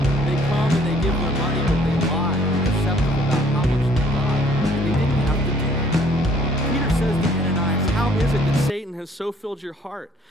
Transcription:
0.04 fingered electric bass C#1, distorted electric guitar C#2, kick, ride
0.37 ride
0.69 fingered electric bass E1, distorted electric guitar E2, snare, ride
1.03 fingered electric bass C#1, distorted electric guitar C#2, kick, ride
1.35 ride
1.68 fingered electric bass E1, distorted electric guitar E2, kick, ride
2.01 fingered electric bass F#1, distorted electric guitar F#2, snare, ride
2.33 ride
2.52 snare
2.66 fingered electric bass G#1, distorted electric guitar G#2, kick, ride
2.98 fingered electric bass C#1, distorted electric guitar C#2, kick, ride
3.31 snare, ride
3.64 fingered electric bass B1, distorted electric guitar B2, kick, ride
3.96 fingered electric bass C#1, distorted electric guitar C#2, kick, ride
4.29 ride
4.62 fingered electric bass G#1, distorted electric guitar G#2, snare
4.94 fingered electric bass C#1, distorted electric guitar C#2, mid tom
5.11 floor tom
5.27 fingered electric bass C#1, distorted electric guitar C#2, kick, crash
5.60 ride
5.92 fingered electric bass E1, distorted electric guitar E2, snare, ride
6.25 fingered electric bass C#1, distorted electric guitar C#2, kick, ride
6.58 ride
6.90 fingered electric bass E1, distorted electric guitar E2, kick, ride
7.23 fingered electric bass F#1, distorted electric guitar F#2, snare, ride
7.56 ride
7.88 fingered electric bass G#1, distorted electric guitar G#2, kick, ride
8.20 fingered electric bass C#1, distorted electric guitar C#2, kick, ride
8.54 snare, ride

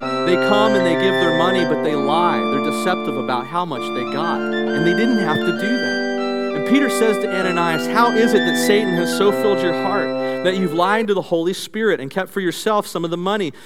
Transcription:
0.02 bassoon C3, trombone C4, recorder G4, violin E6
0.34 violin F6
0.65 violin G6
0.80 violin B6
0.95 violin A6
1.26 trombone B3
1.58 violin G6
1.88 bassoon D3, trombone A3, recorder F4, violin D6
3.74 bassoon D3, trombone A3, recorder F4, violin D6
4.07 violin E6
4.23 violin G6
4.38 violin F6
4.52 violin A6
4.68 violin G6
5.29 violin A6
5.44 violin F6
5.58 bassoon G3, trombone B3, recorder G4, violin G6
6.20 violin E6
6.50 trombone B3, recorder G4, violin D6
7.28 violin F6
7.41 bassoon E3, trombone B3, recorder G4, violin E6
7.73 violin F6
8.04 violin G6
8.35 violin A6
8.65 violin B6
8.81 violin A6
8.96 violin G6
9.13 violin F6
9.26 bassoon C3, trombone C4, recorder G4, violin E6
10.19 recorder G4
10.52 recorder A4
10.82 recorder B4

